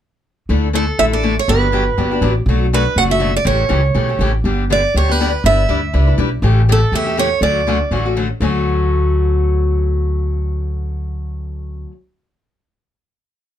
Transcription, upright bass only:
0.49 0.88 D2 medium
0.99 1.38 A1 medium
1.48 1.87 G1 medium
1.98 2.18 G1 medium
2.21 2.42 A1 medium
2.46 2.86 B1 medium
2.96 3.35 F#1 medium
3.45 3.65 A1 medium
3.71 3.91 C#2 medium
3.95 4.16 B1 medium
4.19 4.40 A1 medium
4.44 4.84 G1 medium
4.94 5.34 D2 medium
5.44 5.64 G1 medium
5.69 5.90 D2 medium
5.94 6.15 C#2 medium
6.18 6.39 B1 medium
6.42 6.82 A1 medium
6.92 7.32 E2 medium
7.41 7.81 D2 medium
7.91 8.31 A1 medium
8.40 11.84 D2 medium

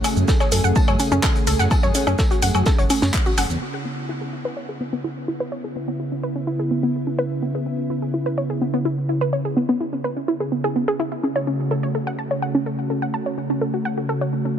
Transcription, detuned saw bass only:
0.17 0.24 F#2 medium
0.52 0.60 F#2 medium
0.64 0.72 F#2 medium
0.88 0.96 F#2 medium
1.12 1.19 F#2 medium
1.47 1.55 C#2 medium
1.59 1.67 F#2 medium
1.83 1.91 F#2 medium
2.07 2.15 F#2 medium
2.42 2.51 F#2 medium
2.55 2.62 F#2 medium
2.78 2.86 F#1 medium
3.02 3.10 F#2 medium
3.38 3.46 F#1 medium
3.50 3.58 E2 medium

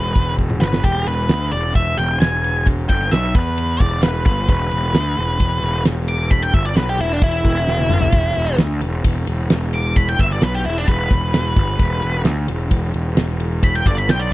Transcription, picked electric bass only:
0.00 0.14 E1 medium
0.16 0.58 E1 medium
0.61 0.82 G1 medium
0.84 1.05 E1 medium
1.07 1.28 E1 medium
1.30 1.51 D2 medium
1.52 1.74 E1 medium
1.75 1.97 E1 medium
1.98 2.19 E1 medium
2.21 2.85 E1 loud
2.90 3.11 G1 loud
3.12 3.33 B1 loud
3.35 3.77 E2 medium
3.80 4.23 E1 medium
4.26 4.47 G1 medium
4.48 4.70 E1 loud
4.72 4.93 E1 medium
4.94 5.16 D2 loud
5.17 5.38 E1 medium
5.40 5.61 E1 medium
5.62 5.84 E1 medium
5.86 6.50 E1 medium
6.54 6.75 G1 medium
6.77 6.98 B1 medium
6.99 7.20 E1 medium
7.22 7.43 E1 medium
7.44 7.87 E1 medium
7.91 8.12 G1 loud
8.13 8.34 E1 medium
8.36 8.58 E1 medium
8.59 8.81 D2 medium
8.82 9.03 E1 medium
9.05 9.26 E1 medium
9.28 9.49 E1 medium
9.50 10.15 E1 medium
10.19 10.41 G1 medium
10.43 10.64 B1 loud
10.66 10.87 E1 medium
10.88 11.09 E1 medium
11.11 11.54 E1 medium
11.56 11.78 G1 medium
11.79 12.01 E1 medium
12.03 12.24 E1 medium
12.25 12.47 D2 loud
12.48 12.70 E1 medium
12.71 12.93 E1 medium
12.94 13.15 E1 medium
13.17 13.82 E1 loud
13.86 14.07 G1 medium
14.09 14.30 B1 medium

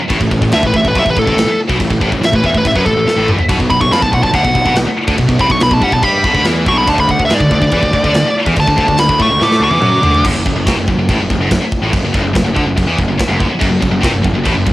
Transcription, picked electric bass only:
0.10 0.20 A1 loud
0.21 0.30 A1 medium
0.31 0.41 A1 medium
0.41 0.52 A1 medium
0.52 0.62 D2 loud
0.62 0.73 A1 medium
0.73 0.84 A1 medium
0.84 0.94 A1 medium
0.95 1.04 B1 medium
1.05 1.15 A1 medium
1.17 1.26 A1 medium
1.27 1.34 A1 loud
1.34 1.45 A1 medium
1.46 muted picked electric bass stroke soft
1.69 1.79 B1 medium
1.80 1.90 A1 medium
1.90 2.00 A1 medium
2.01 2.11 A1 medium
2.12 2.19 A1 medium
2.20 2.31 A1 medium
2.33 2.43 A1 medium
2.43 2.53 E2 loud
2.54 2.64 A1 medium
2.65 2.75 A1 medium
2.76 2.85 F#2 medium
2.86 2.95 A1 medium
2.96 3.06 A1 medium
3.07 muted picked electric bass stroke soft
3.16 3.37 A1 loud
3.39 muted picked electric bass stroke soft
3.49 3.59 B1 loud
3.60 3.70 B1 medium
3.71 3.80 B1 medium
3.81 3.91 B1 medium
3.91 4.01 F2 loud
4.02 4.12 B1 medium
4.12 4.23 B1 medium
4.24 4.33 B1 medium
4.34 4.44 D2 medium
4.44 4.54 B1 medium
4.55 4.65 B1 medium
4.66 4.76 B1 loud
4.77 4.87 B1 medium
4.89 muted picked electric bass stroke soft
5.08 5.18 D2 medium
5.18 5.28 B1 medium
5.29 5.39 B1 medium
5.39 5.49 C2 medium
5.50 5.60 B1 medium
5.61 5.70 B1 medium
5.70 5.81 B1 medium
5.81 5.91 G2 loud
5.91 6.02 B1 medium
6.02 6.23 G2 medium
6.24 6.33 B1 loud
6.34 6.44 D2 loud
6.47 6.66 E2 loud
6.67 6.86 B1 loud
6.88 6.97 D2 loud
6.98 7.08 D2 medium
7.09 7.18 D2 medium
7.19 7.29 D2 medium
7.32 7.40 G#2 loud
7.40 7.50 D2 medium
7.51 7.60 D2 medium
7.61 7.71 D2 medium
7.72 7.82 E2 medium
7.83 7.92 D2 medium
7.92 8.03 D2 medium
8.04 8.13 D2 loud
8.13 8.24 D2 medium
8.24 muted picked electric bass stroke soft
8.46 8.56 E2 loud
8.56 8.66 D2 medium
8.67 8.76 D2 medium
8.77 8.87 D2 medium
8.88 8.98 D2 medium
8.99 9.08 D2 medium
9.08 9.18 D2 medium
9.19 9.29 A2 loud
9.29 9.39 D2 medium
9.41 9.59 A2 loud
9.60 9.70 D2 loud
9.70 9.80 E2 loud
9.81 10.01 F#2 loud
10.02 10.22 D2 loud
10.25 10.32 F#1 loud
10.33 10.44 F#1 medium
10.46 10.54 F#1 medium
10.55 10.65 F#1 medium
10.66 10.76 C2 loud
10.77 10.87 F#1 medium
10.88 10.96 F#1 medium
10.97 11.07 F#1 medium
11.09 11.18 A1 loud
11.18 11.29 F#1 medium
11.30 11.36 F#1 medium
11.37 11.49 F#1 medium
11.51 11.60 F#1 medium
11.61 muted picked electric bass stroke soft
11.82 11.92 A1 medium
11.93 12.02 F#1 medium
12.02 12.13 F#1 medium
12.14 12.24 G1 loud
12.24 12.34 F#1 medium
12.35 12.43 F#1 medium
12.44 12.55 F#1 medium
12.56 12.64 D2 loud
12.64 12.75 F#1 medium
12.77 12.86 F#1 medium
12.87 12.97 E2 loud
12.98 13.06 F#1 loud
13.07 13.18 F#1 medium
13.20 muted picked electric bass stroke soft
13.29 13.48 F#1 loud
13.49 muted picked electric bass stroke soft
13.61 13.68 F#1 medium
13.69 13.80 F#1 medium
13.82 13.90 F#1 medium
13.90 14.01 F#1 medium
14.03 14.11 C2 loud
14.12 14.23 F#1 medium
14.24 14.32 F#1 medium
14.33 14.44 F#1 medium
14.46 14.53 A1 medium
14.54 14.65 F#1 medium
14.67 14.73 F#1 medium

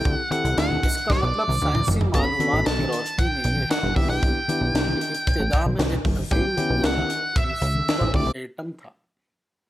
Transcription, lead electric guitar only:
0.00 0.16 G5 loud
0.16 0.28 F#5 loud
0.32 0.58 F#5 medium
0.59 1.12 F#5 loud
1.12 1.85 D5 medium
2.15 2.66 B5 loud
2.66 3.20 A5 loud
3.19 3.70 G5 loud
3.71 3.95 F#5 medium
3.96 4.09 E5 medium
4.10 5.62 G5 medium
6.33 6.81 G5 loud
6.85 7.38 F#5 loud
7.37 8.11 E5 loud
8.16 8.33 D5 medium

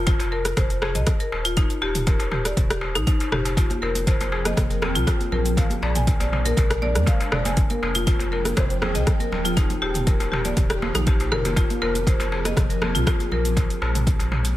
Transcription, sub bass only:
0.00 0.16 F1 loud
0.20 0.54 F1 medium
0.57 0.96 F1 loud
0.95 1.05 C2 loud
1.32 1.66 D#1 loud
1.82 2.16 D#1 loud
2.20 2.53 D#1 medium
2.57 2.97 D#1 loud
2.95 3.05 A#1 loud
3.32 3.66 F1 medium
3.82 4.16 F1 loud
4.20 4.53 F1 medium
4.57 4.96 F1 loud
4.95 5.05 C2 loud
5.32 5.66 A#1 loud
5.82 6.16 A#1 loud
6.20 6.53 A#1 medium
6.57 6.97 A#1 loud
6.95 7.05 F2 loud
7.32 7.66 F1 medium
7.82 8.16 F1 loud
8.20 8.53 F1 medium
8.57 8.97 F1 loud
8.95 9.05 C2 loud
9.31 9.66 D#1 medium
9.82 10.16 D#1 loud
10.20 10.53 D#1 medium
10.57 10.91 D#1 loud
10.95 11.33 A#1 medium
11.32 11.66 F1 loud
11.82 12.16 F1 loud
12.20 12.53 F1 medium
12.57 12.96 F1 loud
12.95 13.05 C2 loud
13.31 13.66 A#1 medium
13.81 14.16 A#1 loud
14.20 14.53 A#1 medium

